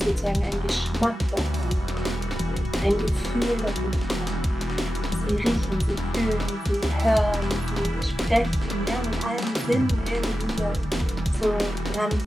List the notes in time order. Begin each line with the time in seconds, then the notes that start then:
Already playing: E3 G3 F#4, impact
0.01 E1, snare, closed hi-hat, ride
0.09 kick, snare
0.18 closed hi-hat, ride
0.26 snare
0.35 kick, closed hi-hat, ride
0.43 snare
0.52 E1, snare, closed hi-hat, ride
0.69 snare, closed hi-hat, ride
0.77 snare
0.86 closed hi-hat, ride
0.94 snare
1.03 closed hi-hat, ride
1.20 kick, snare, closed hi-hat, ride
1.29 ride
1.37 D2, snare, closed hi-hat
1.46 ride
1.54 closed hi-hat, open hi-hat
1.63 ride
1.71 E1, kick, closed hi-hat, ride
1.88 snare, closed hi-hat, ride
1.97 snare
2.05 E1, snare, closed hi-hat, ride
2.22 closed hi-hat, ride
2.31 snare
2.39 E1, closed hi-hat, ride
2.56 kick, closed hi-hat, ride
2.65 ride
2.74 E1, snare, closed hi-hat, ride
2.82 kick, snare
2.91 closed hi-hat, ride
2.99 snare
3.08 kick, closed hi-hat, ride
3.16 snare
3.25 E1, snare, closed hi-hat, ride
3.42 snare, closed hi-hat, ride
3.50 snare
3.59 closed hi-hat, ride
3.67 snare
3.76 B1, closed hi-hat, ride
3.93 E1, kick, snare, closed hi-hat, ride
4.01 snare
4.10 snare, closed hi-hat, ride
4.18 snare
4.27 snare, closed hi-hat, ride
4.44 E1 E4, kick, closed hi-hat, ride
4.61 snare, closed hi-hat, ride
4.70 snare
4.78 E1, snare, closed hi-hat, ride
4.95 closed hi-hat, ride
5.04 snare
5.12 E1, closed hi-hat, ride
5.29 kick, closed hi-hat, ride
5.38 ride
5.46 E1, snare, closed hi-hat, ride
5.55 kick, snare
5.63 closed hi-hat, ride
5.72 snare
5.80 kick, closed hi-hat, ride
5.89 snare
5.97 E1, snare, closed hi-hat, ride
6.14 snare, closed hi-hat, ride
6.23 snare
6.31 closed hi-hat, ride
6.40 snare
6.48 closed hi-hat, ride
6.66 kick, snare, closed hi-hat, ride
6.74 ride
6.83 D2, snare, closed hi-hat
6.91 ride
7.00 closed hi-hat, open hi-hat
7.08 ride
7.17 E1, kick, closed hi-hat, ride
7.34 snare, closed hi-hat, ride
7.42 snare
7.51 E1, snare, closed hi-hat, ride
7.68 closed hi-hat, ride
7.76 snare
7.85 E1, closed hi-hat, ride
8.02 kick, closed hi-hat, ride
8.10 ride
8.19 E1, snare, closed hi-hat, ride
8.27 kick, snare
8.36 closed hi-hat, ride
8.44 snare
8.53 kick, closed hi-hat, ride
8.62 snare
8.70 E1, snare, closed hi-hat, ride
8.87 snare, closed hi-hat, ride
8.96 snare
9.04 closed hi-hat, ride
9.13 snare
9.21 closed hi-hat, ride
9.38 snare, closed hi-hat, high tom, ride
9.42 snare, ride
9.47 snare, ride
9.55 snare, closed hi-hat, mid tom, ride
9.64 mid tom, ride
9.72 closed hi-hat, mid tom, ride
9.81 mid tom
9.89 E1 F#4, kick, closed hi-hat, ride
10.06 snare, closed hi-hat, ride
10.15 snare
10.23 E1, snare, closed hi-hat, ride
10.41 closed hi-hat, ride
10.49 snare
10.58 E1, closed hi-hat, ride
10.75 kick, closed hi-hat, ride
10.83 ride
10.92 E1, snare, closed hi-hat, ride
11.00 kick, snare
11.09 closed hi-hat, ride
11.17 snare
11.26 kick, closed hi-hat, ride
11.34 snare
11.43 E1, snare, closed hi-hat, ride
11.60 snare, closed hi-hat, ride
11.68 snare
11.77 closed hi-hat, ride
11.86 snare
11.94 closed hi-hat, ride
12.11 kick, snare, closed hi-hat, ride
12.20 ride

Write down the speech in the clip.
sozusagen einen Geschmack davon bekommen, ein Gefühl dafür bekommen. Sie riechen, sie fühlen, sie hören, sie sprechen, ja, mit allen Sinnen irgendwie da so dran